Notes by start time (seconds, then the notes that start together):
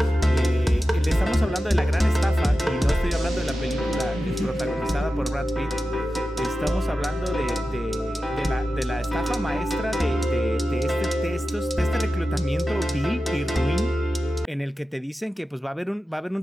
Already playing: D2 D4 F4 G4 A4 C5 F5
0.00 cross-stick
0.22 D2 F4 A4 C5 E5, open hi-hat
0.37 F4 A4 C5 E5, cross-stick, closed hi-hat
0.45 closed hi-hat
0.67 D2, kick, cross-stick, open hi-hat
0.82 closed hi-hat
0.89 cross-stick, open hi-hat
1.04 closed hi-hat
1.11 A1 F4 A4 C5 E5, open hi-hat
1.26 F4 A4 C5 E5
1.34 D2, closed hi-hat
1.56 open hi-hat
1.71 D2, closed hi-hat
1.78 cross-stick
1.93 open hi-hat
2.00 D2 F4 A4 C5 E5, open hi-hat
2.15 F4 A4 C5 E5, cross-stick, closed hi-hat
2.23 closed hi-hat
2.37 F4 A4 C5 E5
2.45 kick, open hi-hat
2.60 F4 A4 C5 E5, cross-stick, closed hi-hat
2.67 cross-stick
2.82 kick, closed hi-hat
2.89 D1 F4 A4 C5 E5, cross-stick, open hi-hat
3.11 A1 C5 E6, closed hi-hat, crash, downlifter
3.48 closed hi-hat
3.55 C5
3.71 closed hi-hat
3.78 C4 E4 G4 B4
3.93 C4 E4 G4 B4 C5, closed hi-hat
4.00 closed hi-hat
4.37 closed hi-hat
4.45 C5
4.60 closed hi-hat
4.67 C4 E4 G4 B4 E5
4.82 C4 E4 G4 B4
4.89 A1, closed hi-hat
5.26 closed hi-hat
5.33 C5
5.49 closed hi-hat
5.56 C4 E4 G4 B4
5.71 C4 E4 G4 B4, closed hi-hat
5.78 closed hi-hat
5.93 C4 E4 G4 B4
6.00 A4
6.15 C4 E4 G4 B4, closed hi-hat
6.37 C4 E4 G4 B4, closed hi-hat
6.45 C4 E4 G4 C5, closed hi-hat
6.67 A1 E5, closed hi-hat
7.04 closed hi-hat
7.11 E5
7.26 closed hi-hat
7.34 C4 E4 G4 B4
7.48 C4 E4 G4 B4 E5, closed hi-hat
7.56 closed hi-hat
7.93 closed hi-hat
8.00 E5
8.15 closed hi-hat
8.22 C4 E4 G4 B4 G5
8.37 C4 E4 G4 B4
8.45 A1, closed hi-hat
8.82 closed hi-hat
8.89 E5
9.04 closed hi-hat
9.11 C4 E4 G4 B4
9.26 C4 E4 G4 B4, closed hi-hat
9.34 closed hi-hat
9.48 C4 E4 G4 B4
9.56 A5
9.71 C4 E4 G4 B4, closed hi-hat
9.93 C4 E4 G4 B4, closed hi-hat
10.00 D2 F4 A4 C5 F5, closed hi-hat
10.22 C5, closed hi-hat
10.60 closed hi-hat
10.67 C5
10.82 closed hi-hat
10.89 F4 A4 C5 E5
11.04 F4 A4 C5 E5, closed hi-hat
11.11 closed hi-hat
11.48 closed hi-hat
11.56 C5
11.71 closed hi-hat
11.78 D2 F4 A4 C5 E5
11.93 F4 A4 C5 E5
12.00 closed hi-hat
12.37 closed hi-hat
12.45 C5
12.60 closed hi-hat
12.67 F4 A4 C5 E5
12.82 F4 A4 C5 E5, closed hi-hat
12.89 closed hi-hat
13.04 F4 A4 C5 E5
13.11 A4
13.26 F4 A4 C5 E5, closed hi-hat
13.48 F4 A4 C5 E5, closed hi-hat
13.56 D2 F4 A4 C5 F5, closed hi-hat
13.78 A4, closed hi-hat
14.15 closed hi-hat
14.22 A4
14.37 closed hi-hat